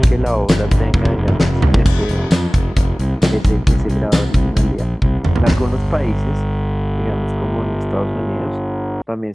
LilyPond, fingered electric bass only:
\new Staff \with { instrumentName = "Fingered electric bass" } { \clef bass \time 4/4 \key f \mixolydian \tempo 4 = 133 bes,,8 bes,,8 g,,8 g,,8 f,,8 f,,8 f,,8 c,8 | f,,8 f,,8 f,8 f,,8 f,,8 c,8 c,8 b,,8 | c,8 c,8 c,8 c,8 c,8 ais,,8 c,8 fis,,8 | g,,1~ |
g,,1 | }